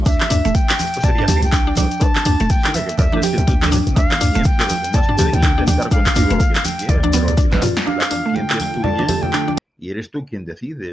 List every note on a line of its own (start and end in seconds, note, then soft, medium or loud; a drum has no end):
0.06 0.16 D2 loud
0.06 0.19 D4 loud
0.06 0.57 E5 medium
0.06 kick loud
0.06 closed hi-hat medium
0.06 shekere medium
0.20 clap medium
0.20 muted conga medium
0.30 0.41 D2 medium
0.30 0.44 D4 loud
0.30 mid tom medium
0.30 open hi-hat medium
0.30 shekere medium
0.45 0.52 D1 loud
0.45 0.54 A3 medium
0.45 closed hi-hat soft
0.45 muted conga soft
0.45 shekere soft
0.55 1.06 G5 loud
0.55 kick loud
0.55 closed hi-hat medium
0.55 shekere medium
0.69 clap loud
0.69 muted conga soft
0.79 open hi-hat medium
0.79 high conga medium
0.79 shekere medium
0.94 closed hi-hat soft
0.94 shekere soft
1.03 1.17 D5 loud
1.03 1.43 A5 loud
1.03 kick loud
1.03 closed hi-hat medium
1.03 muted conga soft
1.03 low conga loud
1.03 shekere medium
1.18 1.24 D4 loud
1.18 mid tom medium
1.28 1.44 D2 medium
1.28 1.41 G4 medium
1.28 open hi-hat medium
1.28 muted conga medium
1.28 high conga loud
1.28 low conga loud
1.28 shekere loud
1.42 1.72 C2 loud
1.42 1.75 G5 loud
1.42 closed hi-hat soft
1.42 low conga medium
1.42 shekere soft
1.52 1.60 D4 medium
1.52 kick loud
1.52 clap medium
1.52 closed hi-hat medium
1.52 muted conga soft
1.52 shekere medium
1.67 1.76 D4 loud
1.75 1.87 C2 loud
1.75 1.90 D4 loud
1.75 2.04 G5 medium
1.75 open hi-hat medium
1.75 muted conga medium
1.75 high conga loud
1.75 shekere loud
1.91 closed hi-hat soft
1.91 shekere soft
2.01 2.15 D4 loud
2.01 2.52 A5 loud
2.01 kick loud
2.01 closed hi-hat medium
2.01 shekere medium
2.15 clap medium
2.15 muted conga medium
2.25 2.36 D2 medium
2.25 2.39 D4 loud
2.25 mid tom medium
2.25 open hi-hat medium
2.25 shekere medium
2.40 2.47 D1 loud
2.40 2.50 A3 loud
2.40 closed hi-hat soft
2.40 muted conga soft
2.40 shekere soft
2.50 2.77 G5 loud
2.50 kick loud
2.50 closed hi-hat medium
2.50 shekere medium
2.63 clap medium
2.63 muted conga soft
2.74 2.99 E5 medium
2.74 open hi-hat medium
2.74 high conga medium
2.74 shekere medium
2.89 closed hi-hat soft
2.89 shekere soft
2.98 3.09 D2 medium
2.98 3.12 D5 loud
2.98 3.25 E5 medium
2.98 kick loud
2.98 closed hi-hat medium
2.98 muted conga soft
2.98 high conga medium
2.98 low conga loud
2.98 shekere medium
3.12 3.19 D4 loud
3.12 high conga loud
3.22 3.36 G4 medium
3.22 3.72 G5 medium
3.22 open hi-hat medium
3.22 muted conga soft
3.22 high conga medium
3.22 shekere loud
3.38 3.45 D2 medium
3.38 closed hi-hat soft
3.38 low conga medium
3.38 shekere soft
3.47 3.80 D2 loud
3.47 3.55 D4 medium
3.47 kick loud
3.47 closed hi-hat medium
3.47 muted conga soft
3.47 shekere medium
3.62 3.71 D4 loud
3.62 clap medium
3.62 high conga medium
3.71 3.85 D4 loud
3.71 mid tom medium
3.71 open hi-hat medium
3.71 muted conga medium
3.71 high conga loud
3.71 shekere medium
3.87 3.94 A1 medium
3.87 closed hi-hat soft
3.87 shekere soft
3.96 4.07 D2 loud
3.96 4.09 D4 loud
3.96 4.48 F5 loud
3.96 kick loud
3.96 closed hi-hat medium
3.96 shekere medium
4.11 clap medium
4.11 muted conga medium
4.21 4.31 D2 medium
4.21 4.34 D4 loud
4.21 mid tom medium
4.21 open hi-hat medium
4.21 shekere medium
4.34 4.43 D1 loud
4.34 4.45 A3 loud
4.34 closed hi-hat soft
4.34 muted conga soft
4.34 shekere soft
4.44 4.97 G5 loud
4.44 kick loud
4.44 closed hi-hat medium
4.44 shekere soft
4.60 clap medium
4.60 muted conga soft
4.69 open hi-hat medium
4.69 high conga medium
4.69 shekere medium
4.84 closed hi-hat soft
4.84 shekere soft
4.93 5.07 D5 loud
4.93 5.35 A5 loud
4.93 kick loud
4.93 closed hi-hat medium
4.93 muted conga soft
4.93 low conga loud
4.93 shekere medium
5.09 5.14 D4 loud
5.09 mid tom medium
5.18 5.29 D2 medium
5.18 5.32 G4 medium
5.18 open hi-hat medium
5.18 muted conga medium
5.18 high conga loud
5.18 low conga loud
5.18 shekere medium
5.33 5.63 D2 loud
5.33 5.67 G5 loud
5.33 closed hi-hat soft
5.33 low conga medium
5.33 shekere soft
5.43 5.51 D4 medium
5.43 kick loud
5.43 clap medium
5.43 closed hi-hat medium
5.43 muted conga soft
5.43 shekere medium
5.58 5.66 D4 loud
5.67 5.78 D2 loud
5.67 5.80 D4 loud
5.67 5.90 G5 loud
5.67 open hi-hat medium
5.67 muted conga soft
5.67 high conga loud
5.67 shekere medium
5.81 closed hi-hat soft
5.81 shekere soft
5.91 6.05 D4 loud
5.91 6.67 F5 loud
5.91 kick loud
5.91 closed hi-hat medium
5.91 shekere soft
6.05 kick medium
6.05 clap medium
6.05 closed hi-hat soft
6.05 muted conga medium
6.05 shekere soft
6.15 6.26 D2 medium
6.15 6.29 D4 medium
6.15 mid tom medium
6.15 open hi-hat medium
6.15 shekere medium
6.30 6.37 D1 loud
6.30 6.40 A3 medium
6.30 closed hi-hat soft
6.30 muted conga soft
6.30 shekere soft
6.40 kick loud
6.40 closed hi-hat medium
6.40 shekere medium
6.55 clap medium
6.55 closed hi-hat soft
6.55 muted conga soft
6.55 shekere soft
6.65 6.91 G5 medium
6.65 open hi-hat medium
6.65 high conga medium
6.65 shekere medium
6.79 closed hi-hat soft
6.79 shekere soft
6.89 7.46 D2 loud
6.89 7.02 D5 loud
6.89 7.38 D5 medium
6.89 kick loud
6.89 closed hi-hat medium
6.89 muted conga soft
6.89 high conga medium
6.89 low conga loud
6.89 shekere medium
7.03 7.09 D4 loud
7.03 closed hi-hat soft
7.03 high conga loud
7.13 7.27 B3 loud
7.13 open hi-hat medium
7.13 muted conga medium
7.13 high conga loud
7.13 shekere loud
7.28 closed hi-hat soft
7.28 low conga loud
7.28 shekere soft
7.37 7.46 D4 loud
7.37 kick loud
7.37 closed hi-hat medium
7.37 muted conga soft
7.37 shekere soft
7.52 7.59 A1 loud
7.52 7.62 B4 medium
7.52 snare medium
7.52 high conga loud
7.62 7.75 F4 medium
7.62 mid tom medium
7.62 open hi-hat medium
7.62 mid tom medium
7.62 muted conga medium
7.62 high conga loud
7.62 shekere medium
7.76 snare medium
7.76 closed hi-hat soft
7.76 shekere soft
7.86 9.58 D3 medium
7.86 9.58 F3 medium
7.86 9.58 A3 medium
7.86 8.00 D4 loud
7.86 9.58 F4 medium
7.86 9.58 A4 medium
7.86 8.37 F5 medium
7.86 muted conga soft
8.01 clap medium
8.11 8.24 D4 loud
8.11 open hi-hat medium
8.11 muted conga soft
8.26 8.35 A3 medium
8.35 8.85 G5 loud
8.35 muted conga soft
8.50 clap medium
8.60 open hi-hat medium
8.60 high conga medium
8.74 muted conga soft
8.83 8.97 D5 loud
8.83 9.23 A5 loud
8.83 low conga loud
8.99 9.04 D4 loud
8.99 muted conga medium
9.08 9.22 G4 medium
9.08 open hi-hat medium
9.08 high conga medium
9.08 low conga loud
9.22 9.56 G5 loud
9.22 muted conga soft
9.22 low conga medium
9.33 9.41 D4 medium
9.33 clap medium
9.48 9.56 D4 loud
9.48 muted conga soft